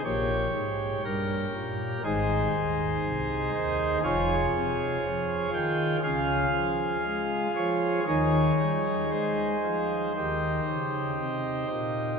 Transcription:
<<
  \new Staff \with { instrumentName = "Pipe organ" } { \time 4/4 \key aes \major \tempo 4 = 60 << { des''4 bes'4 c''4. c''8 | des''4. g''8 f''4. des''8 | des''4 c''2~ c''8 r8 | } \\ { g'2 <ees' aes'>2 | <f' aes'>2 <f' aes'>2 | <ees' aes'>2 <ees' g'>2 | } >> }
  \new Staff \with { instrumentName = "Pipe organ" } { \clef bass \time 4/4 \key aes \major <bes,, bes,>8 aes,8 g,8 bes,8 <aes,, aes,>8 ees,8 c,8 ees,8 | <f,, f,>8 c8 f8 ees8 <des, des>8 f8 aes8 f8 | <ees, ees>8 g8 aes8 f8 <ees, ees>8 des8 c8 bes,8 | }
>>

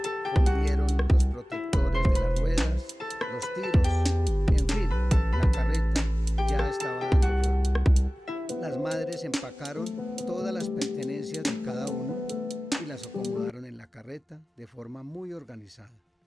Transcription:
<<
  \new Staff \with { instrumentName = "Harp" } { \time 4/4 \key g \major \tempo 4 = 142 <a' a''>8 <g' g''>8 <fis' fis''>2~ <fis' fis''>8 <e' e''>8 | <b' b''>8 <c'' c'''>8 <b' b''>2 <a' a''>8 <b' b''>8 | <b' b''>8 <a' a''>8 <g' g''>2 <a' a''>8 <b' b''>8 | <a' a''>8 <b' b''>8 <a' a''>2 <g' g''>8 <a' a''>8 |
<a' a''>8 <g' g''>8 <fis' fis''>2~ <fis' fis''>8 <e' e''>8 | <b b'>8 <c' c''>8 <b b'>2 <a a'>8 <b b'>8 | <b b'>8 <a a'>8 <g g'>2 <a a'>8 <b b'>8 | <a a'>8 <b b'>8 <a a'>2 <g g'>8 <a a'>8 | }
  \new Staff \with { instrumentName = "808-style bass" } { \clef bass \time 4/4 \key g \major r8. c,4.~ c,16 c,8 r4 | e,,8. e,,4~ e,,16 b,,8 r4. | r8. e,4~ e,16 g,,8 e,,4 b,,8 | a,,8 e,16 a,,2. r16 |
r8. c,4.~ c,16 c,8 r4 | r1 | r1 | r1 | }
  \new DrumStaff \with { instrumentName = "Drums" } \drummode { \time 4/4 hh8. bd16 hh8 hh8 hh16 ss16 bd16 hh16 r4 | <hh bd>8. bd16 hh8 hh8 <hc hh sn>8. hh16 r16 hh16 ss8 | hh8. bd16 hh8 <hh sn>8 hh8 bd16 hh16 <hc hh sn>4 | <hh bd>8. bd16 hh8 hh8 <hc hh sn>8. hh16 r16 hh16 ss8 |
hh8. bd16 hh8 hh8 hh16 ss16 bd16 hh16 r4 | hh4 hh8 hh8 <hc hh sn>8. hh16 r16 hh8. | hh4 hh8 <hh sn>8 hh8. hh16 <hc hh sn>4 | hh4 hh8 hh8 <hc hh sn>8. hh16 r16 hh8. | }
>>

